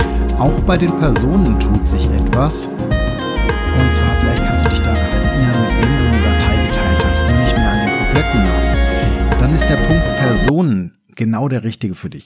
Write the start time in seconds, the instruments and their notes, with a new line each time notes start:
Already playing: sub bass A#1, analog synth pad D#3 F#3 G#3 C#4 F5
0.00 tine electric piano C#4 F4 F#4 G#4, kick, cross-stick, shaker
0.16 shaker
0.29 shaker
0.44 sub bass D#1, tine electric piano C#4 F4 F#4 A#4, low conga, shaker
0.58 sub bass D#1, kick, mid tom, shaker
0.73 low conga, shaker
0.86 tine electric piano C#4 F4 F#4 G#4, shaker
1.03 sub bass D#1, shaker
1.16 kick, cross-stick, shaker
1.31 sub bass A#1, tine electric piano C#4 F4 F#4 G#4, shaker
1.45 mid tom, shaker
1.62 shaker
1.74 sub bass C#2, kick, shaker
1.89 tine electric piano C#4 F4 F#4 A#4, shaker
2.04 low conga, shaker
2.20 sub bass D#1, high conga, shaker
2.31 tine electric piano C#4 F4 F#4 G#4, kick, cross-stick, mid tom, shaker
2.50 shaker
2.63 shaker
2.77 tine electric piano C4 D#4 F4 C5, low conga, shaker
2.91 sub bass G#1, analog synth pad A#3 C4 F5, soprano saxophone D#5, kick, mid tom, shaker
3.07 low conga, shaker
3.19 tine electric piano C4 D#4 F4 A#4, soprano saxophone C5, shaker
3.36 sub bass G#1, soprano saxophone A#4, shaker
3.49 soprano saxophone G#4, kick, cross-stick, shaker
3.65 sub bass D#2, tine electric piano C4 D#4 F4 A#4, shaker
3.78 soprano saxophone G#4, mid tom, shaker
3.95 shaker
4.08 kick, shaker
4.23 tine electric piano C4 D#4 F4 C5, shaker
4.37 sub bass D#1, soprano saxophone F5, high conga, low conga, shaker
4.53 sub bass D#2, shaker
4.64 tine electric piano C4 D#4 F4 A#4, kick, cross-stick, mid tom, shaker
4.82 shaker
4.95 soprano saxophone D#5, shaker
5.10 sub bass G#1, tine electric piano C4 D#4 F4 C5, low conga, shaker
5.24 sub bass G#1, soprano saxophone D#5, kick, shaker
5.41 low conga, shaker
5.52 tine electric piano C4 D#4 F4 A#4, soprano saxophone C5, mid tom, shaker
5.70 sub bass G#1, soprano saxophone A#4, shaker
5.82 soprano saxophone G#4, kick, cross-stick, shaker
5.96 sub bass D#2, tine electric piano C4 D#4 F4 A#4, shaker
6.12 soprano saxophone G#4, shaker
6.29 shaker
6.41 kick, mid tom, shaker
6.55 tine electric piano C4 D#4 F4 C5, shaker
6.70 sub bass D#1, soprano saxophone C5, low conga, shaker
6.86 sub bass D#2, high conga, shaker
6.98 tine electric piano C4 D#4 F4 A#4, kick, cross-stick, shaker
7.16 shaker
7.28 soprano saxophone D#5, mid tom, shaker
7.42 sub bass G#1, tine electric piano C#4 F4 F#4 A#4, low conga, shaker
7.57 sub bass D#1, analog synth pad F#3 G#3 C#4, soprano saxophone G#5, kick, shaker
7.74 low conga, shaker
7.85 tine electric piano C#4 F4 F#4 G#4, soprano saxophone F#5, shaker
8.03 sub bass D#1, shaker
8.15 soprano saxophone F5, kick, cross-stick, mid tom, shaker
8.30 sub bass A#1, tine electric piano C#4 F4 F#4 G#4, shaker
8.45 soprano saxophone D#5, shaker
8.61 shaker
8.73 soprano saxophone C#5, kick, shaker
8.88 tine electric piano C#4 F4 F#4 A#4, shaker
9.02 sub bass A#1, mid tom, high conga, low conga, shaker
9.19 sub bass A#1, shaker
9.30 tine electric piano C#4 F4 F#4 G#4, kick, cross-stick, shaker
9.48 shaker
9.61 soprano saxophone D#5, shaker
9.76 sub bass D#1, tine electric piano C#4 F4 F#4 A#4, low conga, shaker
9.90 sub bass D#1, soprano saxophone D#5, kick, mid tom, shaker
10.05 low conga, shaker
10.18 tine electric piano C#4 F4 F#4 G#4, shaker
10.35 sub bass D#1, high conga, shaker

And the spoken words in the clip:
Auch bei den Personen tut sich etwas. Und zwar, vielleicht kannst du dich daran erinnern, mit wem du eine Datei geteilt hast, nur nicht mehr an den kompletten Namen. Dann ist der Punkt Personen genau der richtige für dich.